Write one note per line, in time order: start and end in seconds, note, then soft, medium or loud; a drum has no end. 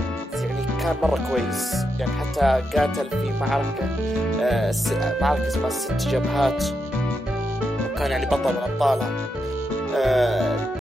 0.00 0.12 E2 medium
0.00 0.23 C#4 medium
0.00 0.23 E4 medium
0.00 0.23 A4 medium
0.17 short guiro medium
0.32 0.88 B1 medium
0.32 0.49 A4 medium
0.32 cowbell loud
0.32 high conga soft
0.32 long guiro medium
0.50 1.03 G4 medium
0.67 0.92 D4 medium
0.67 0.93 F#4 medium
0.67 0.93 B4 medium
0.67 cowbell medium
0.67 high conga loud
0.67 short guiro medium
0.86 short guiro medium
1.01 1.31 D2 medium
1.01 1.21 E4 medium
1.01 cowbell medium
1.01 high conga soft
1.01 low conga medium
1.01 long guiro medium
1.19 1.87 B3 loud
1.19 high conga medium
1.37 1.51 F#2 medium
1.37 1.61 D4 medium
1.37 1.62 F#4 medium
1.37 1.62 G#4 medium
1.37 cowbell medium
1.37 high conga medium
1.37 low timbale medium
1.37 short guiro medium
1.54 short guiro medium
1.71 2.28 B1 medium
1.71 cowbell loud
1.71 high conga soft
1.71 low conga medium
1.71 long guiro medium
2.06 2.31 D4 medium
2.06 2.31 F#4 medium
2.06 2.31 B4 medium
2.06 cowbell medium
2.06 high conga medium
2.06 short guiro medium
2.24 2.40 C#5 medium
2.24 short guiro medium
2.40 2.69 D2 medium
2.40 2.58 D5 medium
2.40 cowbell medium
2.40 high conga soft
2.40 low conga medium
2.40 long guiro medium
2.59 2.75 E5 medium
2.76 2.90 F#2 loud
2.76 3.00 D4 medium
2.76 3.01 F#4 medium
2.76 3.01 C#5 medium
2.76 2.93 F#5 medium
2.76 cowbell medium
2.76 high conga medium
2.76 low timbale medium
2.76 short guiro medium
2.93 3.10 G#5 medium
2.93 high conga medium
2.93 short guiro medium
3.10 3.67 A1 loud
3.10 3.29 A4 medium
3.10 cowbell loud
3.10 high conga soft
3.10 low conga medium
3.10 long guiro medium
3.28 3.81 G4 medium
3.45 3.70 C#4 medium
3.45 3.70 E4 medium
3.45 3.70 A4 medium
3.45 cowbell medium
3.45 high conga medium
3.45 short guiro medium
3.63 short guiro medium
3.79 4.08 C#2 loud
3.79 3.97 E4 medium
3.79 cowbell medium
3.79 high conga soft
3.79 low conga medium
3.79 long guiro medium
3.97 4.65 A3 loud
4.14 4.29 E2 medium
4.14 4.40 C#4 medium
4.14 4.40 E4 medium
4.14 4.40 A4 medium
4.14 cowbell medium
4.14 high conga medium
4.14 short guiro medium
4.32 high conga medium
4.32 short guiro medium
4.49 5.05 A1 loud
4.49 cowbell loud
4.49 high conga soft
4.49 low conga medium
4.49 long guiro medium
4.84 5.09 C#4 medium
4.84 5.09 E4 medium
4.84 5.09 A4 medium
4.84 5.57 C5 loud
4.84 cowbell medium
4.84 high conga medium
4.84 short guiro medium
5.01 short guiro medium
5.19 5.47 C#2 loud
5.19 cowbell medium
5.19 high conga soft
5.19 low conga medium
5.19 long guiro medium
5.38 high conga medium
5.53 5.67 E2 medium
5.53 5.78 C#4 medium
5.53 5.78 E4 medium
5.53 5.78 A4 medium
5.53 5.72 A4 medium
5.53 cowbell medium
5.53 high conga medium
5.53 low timbale medium
5.53 short guiro medium
5.71 5.88 G4 medium
5.71 short guiro medium
5.88 6.44 B1 loud
5.88 6.05 E4 medium
5.88 cowbell loud
5.88 high conga soft
5.88 low conga medium
5.88 long guiro medium
6.06 7.07 D4 loud
6.23 6.48 D4 medium
6.23 6.48 F#4 medium
6.23 6.48 B4 medium
6.23 cowbell medium
6.23 high conga medium
6.23 short guiro medium
6.42 short guiro medium
6.57 6.85 D2 loud
6.57 cowbell medium
6.57 high conga soft
6.57 low conga medium
6.57 long guiro medium
6.92 7.06 B1 loud
6.92 7.17 D4 medium
6.92 7.17 F#4 medium
6.92 7.17 B4 medium
6.92 cowbell medium
6.92 high conga medium
6.92 short guiro medium
7.10 high conga medium
7.10 short guiro medium
7.26 7.82 A1 loud
7.26 7.59 G4 loud
7.26 cowbell loud
7.26 high conga soft
7.26 long guiro medium
7.60 7.86 C#4 medium
7.60 7.86 E4 medium
7.60 7.77 A4 loud
7.60 7.87 A4 medium
7.60 cowbell medium
7.60 high conga medium
7.60 short guiro medium
7.78 7.96 C5 medium
7.78 high conga loud
7.78 short guiro medium
7.94 8.24 C#2 loud
7.94 8.11 E5 medium
7.94 cowbell medium
7.94 long guiro medium
8.12 8.31 G5 medium
8.12 high timbale medium
8.29 8.45 E2 loud
8.29 8.55 C#4 medium
8.29 8.56 E4 medium
8.29 8.56 F#4 medium
8.29 8.47 C#5 medium
8.29 cowbell medium
8.29 low timbale medium
8.29 short guiro medium
8.47 8.65 B4 medium
8.47 low conga medium
8.47 low timbale loud
8.47 short guiro medium
8.65 9.21 A1 medium
8.65 8.83 A4 medium
8.65 cowbell loud
8.65 long guiro medium
8.84 8.99 A4 medium
9.00 9.25 C#4 medium
9.00 9.25 E4 medium
9.00 9.25 A4 medium
9.00 9.36 B4 medium
9.00 high conga medium
9.00 short guiro medium
9.18 short guiro medium
9.34 9.63 C#2 medium
9.34 9.69 A4 medium
9.34 cowbell medium
9.34 long guiro medium
9.69 9.84 E2 medium
9.69 9.94 C#4 medium
9.69 9.95 E4 medium
9.69 9.88 A4 medium
9.69 9.95 A4 medium
9.69 high conga medium
9.69 short guiro medium
9.86 10.02 G#4 medium
9.86 short guiro medium
10.03 10.60 A1 medium
10.03 10.41 F#4 medium
10.03 cowbell loud
10.03 long guiro medium
10.39 10.64 C#4 medium
10.39 10.64 E4 medium
10.39 10.59 E4 medium
10.39 10.64 A4 medium
10.39 high conga medium
10.39 short guiro medium
10.57 10.75 F#4 medium
10.57 short guiro medium
10.75 10.79 C#2 medium
10.75 10.79 E4 medium
10.75 cowbell medium
10.75 long guiro medium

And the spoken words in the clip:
يعني كان مرة كويس. يعني حتى قاتل في معركة آه، س- معركة اسمها ست جبهات وكان يعني بطل من أبطالها. آه،